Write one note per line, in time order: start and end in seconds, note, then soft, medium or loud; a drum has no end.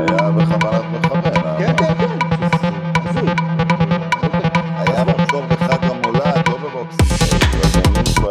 0.00 6.57 E3 medium
0.08 0.12 F3 medium
0.08 high woodblock soft
0.19 high woodblock soft
0.40 0.44 E3 loud
0.50 0.56 F3 medium
0.61 0.65 E3 loud
0.61 high woodblock medium
0.72 0.77 F3 loud
1.04 1.07 E3 loud
1.04 high woodblock soft
1.14 1.20 F3 medium
1.25 1.29 E3 loud
1.36 1.41 F3 loud
1.36 high woodblock soft
1.67 1.71 E3 loud
1.78 1.84 F3 medium
1.78 high woodblock medium
1.89 1.93 E3 loud
1.99 2.05 F3 loud
2.21 high woodblock soft
2.31 2.35 E3 loud
2.42 2.48 F3 medium
2.53 2.56 E3 loud
2.53 high woodblock soft
2.63 2.69 F3 loud
2.95 2.99 E3 loud
2.95 high woodblock medium
3.06 3.11 F3 medium
3.16 3.20 E3 loud
3.27 3.33 F3 medium
3.38 high woodblock soft
3.59 3.63 E3 loud
3.70 3.75 F3 medium
3.70 high woodblock soft
3.80 3.84 E3 loud
3.91 3.97 F3 medium
4.12 high woodblock medium
4.23 4.27 E3 loud
4.33 4.39 F3 medium
4.44 4.48 E3 loud
4.55 4.60 F3 loud
4.55 high woodblock soft
4.87 4.90 E3 loud
4.87 high woodblock soft
4.97 5.03 F3 medium
5.08 5.12 E3 loud
5.19 5.24 F3 loud
5.29 high woodblock medium
5.50 5.54 E3 loud
5.61 5.67 F3 medium
5.72 5.75 E3 loud
5.72 high woodblock soft
5.82 5.88 F3 loud
6.04 high woodblock soft
6.14 6.18 E3 loud
6.25 6.31 F3 medium
6.36 6.41 E3 medium
6.46 6.52 E3 loud
6.46 high woodblock medium
6.99 8.27 E3 medium
6.99 7.03 E3 loud
6.99 kick loud
6.99 closed hi-hat medium
6.99 crash loud
6.99 high woodblock soft
7.10 7.16 E1 medium
7.10 7.16 F3 medium
7.10 closed hi-hat medium
7.21 7.27 E1 loud
7.21 7.24 E3 loud
7.21 open hi-hat loud
7.31 7.38 E1 medium
7.31 7.37 F3 loud
7.31 closed hi-hat medium
7.42 kick loud
7.42 clap loud
7.42 closed hi-hat medium
7.42 high woodblock medium
7.53 7.59 A1 loud
7.53 closed hi-hat medium
7.63 7.70 A1 loud
7.63 7.67 E3 loud
7.63 open hi-hat medium
7.74 7.80 A1 medium
7.74 7.80 F3 medium
7.74 closed hi-hat medium
7.84 7.88 E3 loud
7.84 kick loud
7.84 closed hi-hat medium
7.84 high woodblock soft
7.95 8.01 E1 medium
7.95 8.01 F3 loud
7.95 closed hi-hat medium
8.06 8.12 E1 loud
8.06 open hi-hat loud
8.16 8.23 E1 medium
8.16 closed hi-hat medium
8.16 high woodblock soft